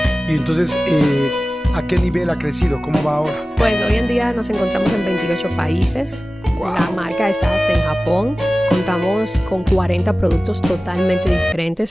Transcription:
Already playing: B3 D#4 B4 D#5
0.04 B1, kick, closed hi-hat
0.36 B3, closed hi-hat
0.68 B4 C#5, snare, closed hi-hat
1.00 D#4 B4, snare, closed hi-hat
1.32 B4, closed hi-hat
1.65 A#1 B3, kick, closed hi-hat
1.97 B1, kick, closed hi-hat
2.29 B3, closed hi-hat
2.61 F#4, kick, closed hi-hat
2.94 E4, snare, closed hi-hat
3.25 F#4 C#5, closed hi-hat
3.57 A#1 B3 D#5, kick, closed hi-hat
3.90 B1 B2, kick, closed hi-hat
4.21 B3, closed hi-hat
4.53 F#4 C#5, snare, closed hi-hat
4.85 E4 B4, snare, closed hi-hat
5.18 F#4, closed hi-hat
5.49 F#1 B3, closed hi-hat
5.82 A1, kick, closed hi-hat
6.13 C#4, closed hi-hat
6.44 A4, kick, closed hi-hat
6.77 E4, snare, closed hi-hat
7.09 A4 C#5, closed hi-hat
7.42 G#1 C#4 D#5, kick, closed hi-hat
7.72 A1 A2, kick, closed hi-hat
8.05 C#4, closed hi-hat
8.38 A4 C#5, snare, closed hi-hat
8.70 E4 B4, snare, closed hi-hat
9.02 A4, closed hi-hat
9.34 E1 C#4, kick, closed hi-hat
9.66 F#1 F#2, kick, closed hi-hat
9.98 A#3, closed hi-hat
10.31 F#4, kick, closed hi-hat
10.63 C#4, snare, closed hi-hat
10.95 F#4 C#5, closed hi-hat
11.27 E1 A#3 D#5, kick, closed hi-hat

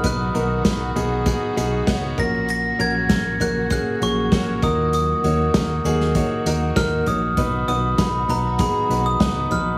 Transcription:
Already playing: D#3 F#3 B3 D#4 F#4 G#4 A#4 B4 C#5
0.04 B1 B3 D#4 F#4 B4 F#6, kick, closed hi-hat
0.34 B1 B3 D#4 F#4 A#4, closed hi-hat
0.65 B3 D#4 F#4 B4, kick, snare, closed hi-hat
0.96 B1 B3 D#4 F#4 G#4, closed hi-hat, floor tom
1.26 B3 D#4 F#4 G#4, kick, closed hi-hat
1.56 B1 B3 D#4 F#4 G#4, closed hi-hat
1.87 C#2 B3 D#4 F#4 C#5, kick, snare, closed hi-hat
2.17 A#1 A#2 C#3 F#3 A#3 C#4 F#4 A#4 A#6, kick, closed hi-hat, floor tom
2.48 A#6, closed hi-hat
2.79 A#1 A#3 C#4 F#4 A#4 G#6, closed hi-hat
3.09 A#1 A#3 C#4 F#4 A#4, kick, snare, closed hi-hat
3.40 A#1 A#3 C#4 F#4 A#4 F#6, closed hi-hat, floor tom
3.70 A#3 C#4 F#4 G#4 F#6, kick, closed hi-hat
4.01 A#1 A#3 C#4 F#4 G#4 C#6, closed hi-hat
4.32 A#1 A#3 C#4 F#4 C#5, kick, snare, closed hi-hat
4.62 D#2 A#2 D#3 A#3 D#4 F#4 A#4 D#6, kick, closed hi-hat, floor tom
4.93 D#6, closed hi-hat
5.24 D#2 A#3 D#4 F#4 C#5, closed hi-hat
5.54 D#2 A#3 D#4 F#4 A#4, kick, snare, closed hi-hat
5.84 D#2 A#3 D#4 F#4 G#4, closed hi-hat, floor tom
6.00 snare
6.15 A#3 D#4 F#4 C#5, kick, closed hi-hat
6.46 D#2 A#3 D#4 F#4 A#4, closed hi-hat
6.76 D#2 A#3 D#4 F#4 A#4 F6, kick, snare, closed hi-hat
7.06 A#1 A#3 D#4 F#4 C#5 D#6, closed hi-hat, floor tom
7.37 B1 F#3 B3 D#4 F#4 B4, kick, closed hi-hat
7.68 B1 B3 D#4 F#4 B4 D#6, closed hi-hat
7.98 B1 B3 D#4 F#4 B4 B5, kick, snare, closed hi-hat
8.29 B1 B3 D#4 F#4 B4 A#5, closed hi-hat, floor tom
8.59 B3 D#4 F#4 G#4 B5, kick, closed hi-hat
8.89 B1 B3 D#4 F#4 B4, closed hi-hat
9.06 D#6
9.20 C#2 B3 D#4 F#4 B4, kick, snare, closed hi-hat
9.50 A#1 B3 D#4 F#4 B4 F6, closed hi-hat, floor tom

